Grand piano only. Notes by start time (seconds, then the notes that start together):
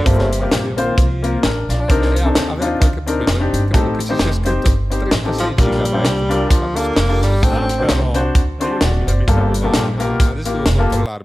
0.05 G2 A#3 C4 F4 A4
0.41 A#3 C4 F4 G4
0.77 A#3 C4 F4 C5
1.23 A#3 C4 F4 A#4
1.43 D4 A#4
1.69 F4 D5
1.88 C3 C4 D4 D#4 A#4
2.24 C4 D4 D#4 A4
2.60 C4 D4 D#4 F4
3.06 C4 D4 D#4 A#4
3.39 C4 D4 D#4 G4
3.73 A2 C4 D#4 G4 A4
4.09 C4 D#4 G4 C5
4.45 C4 D#4 G4 C5
4.90 C4 D#4 G4 C5
5.24 C4 D#4 G4 A4
5.57 A#2 D4 F4 G4 A#4
5.93 D4 F4 G4 C5
6.29 D4 F4 G4 A#4
6.75 D4 F4 G4 A4
7.08 D4 F4 G4 A4
7.42 A2 C4 D4 F#4 A4
7.78 C4 D4 F#4 C5
8.14 C4 D4 F#4 C5
8.60 C4 D4 F#4 C5 C6
8.71 A5
8.82 F#4 D5 F#5
9.07 C5 D5
9.27 G2 A#3 F4 G4 A4
9.63 A#3 F4 G4 A4
9.99 A#3 F4 G4 A#4
10.45 A#3 F4 G4 A#4
10.78 A#3 F4 G4 A4